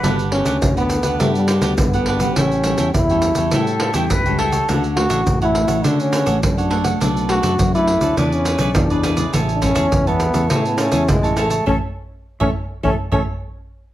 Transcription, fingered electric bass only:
X:1
M:4/4
L:1/16
Q:1/4=103
K:A
V:1 name="Fingered electric bass" clef=bass
=G,,,3 D,, D,,3 D,, =G,,3 D,, G,,,4 | A,,,3 E,, E,,3 E,, A,,3 E,, C,,4 | D,,3 A,,, A,,,3 A,,, D,3 A,,, F,,4 | B,,,3 F,, F,,3 D,, E,,3 B,,, E,,4 |
A,,,3 E,, E,,3 E,, A,,3 E,, A,,,4 | A,,, z4 A,,, z2 A,,, z A,,, z4 z |]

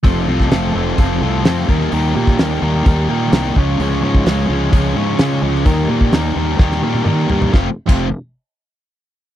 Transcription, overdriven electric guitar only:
X:1
M:4/4
L:1/16
Q:1/4=128
K:Fmix
V:1 name="Overdriven electric guitar"
[F,A,CFA]2 [F,A,CFA]2 [F,A,CFA]2 [F,A,CFA]2 [F,A,CFA]2 [F,A,CFA]2 [F,A,CFA]2 [E,G,B,GB]2 | [E,G,B,GB]2 [E,G,B,GB]2 [E,G,B,GB]2 [E,G,B,GB]2 [E,G,B,GB]2 [E,G,B,GB]2 [E,G,B,GB]2 [_D,F,_A,_DF_d]2 | [_D,F,_A,_DF_d]2 [D,F,A,DFd]2 [D,F,A,DFd]2 [D,F,A,DFd]2 [D,F,A,DFd]2 [D,F,A,DFd]2 [D,F,A,DFd]2 [D,F,A,DFd]2 | [E,G,B,GB]2 [E,G,B,GB]2 [E,G,B,GB]2 [E,G,B,GB]2 [E,G,B,GB]2 [E,G,B,GB]2 [E,G,B,GB]2 [E,G,B,GB]2 |
[F,,C,F,A,CF] z2 [F,,C,F,A,CF]2 z8 z3 |]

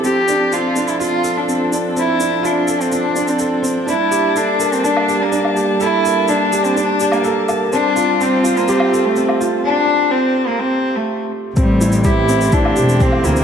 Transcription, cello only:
X:1
M:4/4
L:1/16
Q:1/4=125
K:Dm
V:1 name="Cello"
G4 F3 E F3 D2 z3 | E4 D3 C D3 C2 z3 | E4 D3 C D3 B,2 z3 | E4 D3 C D3 B,2 z3 |
D4 C3 B, C3 A,2 z3 | D4 C3 B, C3 A,2 z3 | G,4 E4 D4 C2 B,2 |]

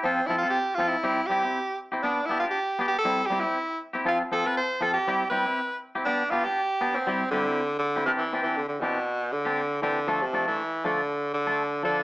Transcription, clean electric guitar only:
X:1
M:4/4
L:1/16
Q:"Swing 16ths" 1/4=120
K:C
V:1 name="Clean electric guitar"
[F,CFA] z [F,CFA] [CFA] z2 [F,CFA] z [G,CEG] z [G,CEG] [CEG] z3 [CEG] | [B,D] z [B,DG] [DG] z2 [B,DG] z [G,CE] z [G,CEG] [CEG] z3 [CEG] | [F,CFA] z [F,CF] [CFA] z2 [F,CFA] z [G,CEG] z [G,CEG] [CEG] z3 [CEG] | [B,DG] z [B,DG] [DG] z2 [B,DG] z [G,CEG] z [G,CEG] [CEG] z3 [CEG] |
[E,CDG] z [E,CDG] [CDG] z2 [E,CDG] z4 [CDG] z2 [E,CDG] z | [F,A,DA] z [F,A,DA] [A,DA] z2 [F,A,DA] z4 [A,DA] z2 [F,DA] z |]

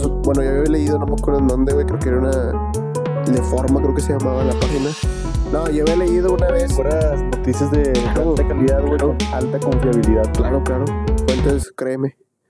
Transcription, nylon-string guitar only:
X:1
M:4/4
L:1/8
Q:1/4=144
K:F#m
V:1 name="Nylon-string guitar"
[F,F] [E,E] [F,F] [F,F] [G,G] [A,A] [G,G] z | [F,F] [E,E] [F,F]2 [G,G] [A,A] [B,B] [Cc] | [F,F] [E,E] [F,F] [F,F] [G,G] [A,A] [F,F] z | [F,F] [E,E] [F,F]2 [G,G] [A,A] [B,B] [Cc] |
[F,F] [E,E] [F,F] [F,F] [G,G] [A,A] [G,G] z | [F,F] [E,E] [F,F]2 [G,G] [A,A] [B,B] [Cc] | [F,F] [E,E] [F,F] [F,F] [G,G] [A,A] [F,F] z |]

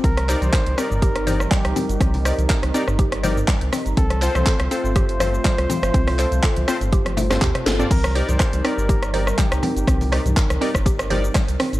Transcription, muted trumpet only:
X:1
M:4/4
L:1/16
Q:"Swing 16ths" 1/4=122
K:Cdor
V:1 name="Muted trumpet"
B3 c3 B6 G3 G- | G3 z12 z | A3 c3 c8- c2- | c12 z4 |
B3 c3 B4 B2 G3 G- | G3 z12 z |]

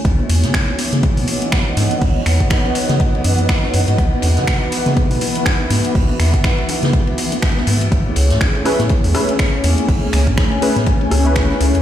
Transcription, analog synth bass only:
X:1
M:4/4
L:1/16
Q:"Swing 16ths" 1/4=122
K:C#m
V:1 name="Analog synth bass" clef=bass
C,, z E,, C, z3 C,2 B,, z4 G,, z | C,, z E,, C, z3 C,2 z F,,3 z F,, G,, | C,, z E,, C, z3 C,2 B,, z4 G,, z | C,, z E,, C, z3 C,2 z4 z G,,2 |
A,,, z C,, A,, z3 A,,2 E,, z4 E,, z | A,,, z C,, A,, z3 A,,2 z C,,3 z C,, E,, |]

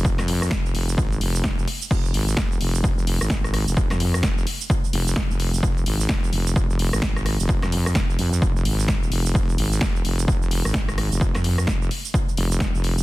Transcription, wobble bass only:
X:1
M:4/4
L:1/16
Q:"Swing 16ths" 1/4=129
K:Fm
V:1 name="Wobble bass" clef=bass
F,,, F,,3 F,,,2 F,,,2 A,,,2 F,,,3 F,,, z2 | F,,,2 A,,,2 F,,,2 F,,,2 F,,,3 A,,, A,,,3 F,,,- | F,,, F,,3 F,,,2 z4 F,,,3 F,,,3 | F,,,2 A,,,2 F,,,2 F,,,2 F,,,3 A,,, A,,,3 F,,,- |
F,,, F,,3 F,,,2 F,,2 F,,,2 A,,,4 F,,,2 | F,,,2 A,,,2 F,,,2 F,,,2 F,,,3 A,,, A,,,3 F,,,- | F,,, F,,3 F,,,2 z4 F,,,3 F,,,3 |]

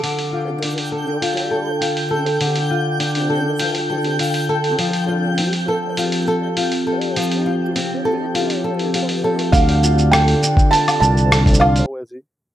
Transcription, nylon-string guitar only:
X:1
M:4/4
L:1/8
Q:1/4=101
K:Dm
V:1 name="Nylon-string guitar"
D, F D A F A F A | D, F D A F A F A | F, F C A F A F A | F, F C A F A F A |
D, F A D F D A F |]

